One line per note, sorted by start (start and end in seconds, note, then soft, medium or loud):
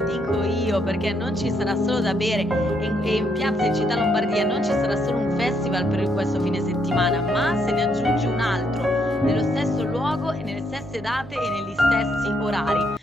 0.00 0.26 C2 soft
0.00 0.31 E3 soft
0.00 0.10 A#3 soft
0.00 0.31 G4 soft
0.00 0.29 A#4 medium
0.00 0.31 C5 medium
0.00 0.31 C#5 medium
0.10 0.29 A#3 soft
0.28 2.46 F2 medium
0.28 0.45 G#4 medium
0.46 0.76 G#4 soft
0.66 0.95 G#3 soft
0.85 1.14 F3 soft
1.02 1.32 G#4 soft
1.22 1.51 G#3 soft
1.41 1.70 C3 soft
1.59 1.88 G#4 soft
1.78 2.07 G#3 soft
1.97 2.25 F3 soft
2.14 2.43 G#4 soft
2.33 2.51 G#3 soft
2.51 4.66 D#2 medium
2.51 3.61 C5 medium
2.69 2.98 G#4 medium
2.88 3.17 G#3 soft
3.06 3.35 F#3 soft
3.24 3.53 G#4 soft
3.43 3.72 G#3 soft
3.59 3.90 D#3 medium
3.59 3.96 F#5 loud
3.80 4.08 G#4 medium
3.97 4.26 G#3 soft
3.97 4.33 F5 medium
4.16 4.44 F#3 soft
4.33 4.63 G#4 soft
4.33 4.69 D#5 medium
4.53 4.70 G#3 medium
4.69 6.88 C#2 medium
4.69 6.54 C#5 medium
4.88 5.18 G#4 medium
5.08 5.37 C#4 medium
5.26 5.55 F3 soft
5.44 5.73 G#4 medium
5.63 5.91 C#4 medium
5.82 6.10 G#2 soft
6.00 6.29 G#4 medium
6.18 6.47 C#4 soft
6.36 6.65 F3 soft
6.55 6.84 G#4 soft
6.73 6.91 C#4 soft
6.91 8.03 B1 medium
6.91 7.29 F5 loud
7.10 7.40 G#4 medium
7.28 7.60 C#4 soft
7.28 7.67 D#5 medium
7.49 7.79 G#3 soft
7.68 7.99 G#4 soft
7.68 8.06 F5 medium
7.87 8.06 C#4 medium
8.05 9.23 A#1 medium
8.05 8.85 F#5 loud
8.26 8.58 F#4 medium
8.44 8.77 C#4 soft
8.65 8.97 A#3 soft
8.84 9.18 F#4 soft
8.84 9.25 C#5 medium
9.05 9.26 C#4 soft
9.21 11.74 G#1 soft
9.21 11.75 C4 soft
9.21 11.76 D#4 soft
9.21 10.50 D#5 medium
9.25 11.76 G#4 soft
11.36 11.78 D#5 medium
11.36 11.80 D#6 medium
11.79 12.97 C#2 medium
11.79 12.64 F5 medium
11.79 12.67 F6 loud
12.25 12.94 G#3 medium
12.67 12.97 G#4 soft
12.67 12.97 D#5 medium
12.67 12.97 D#6 loud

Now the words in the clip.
dico io, perché non ci sarà solo da bere. E in, e in, piazza di Città Lombardia non ci sarà solo un festival per questo fine settimana, ma se ne aggiunge un altro nello stesso luogo, nelle stesse date e negli stessi orari.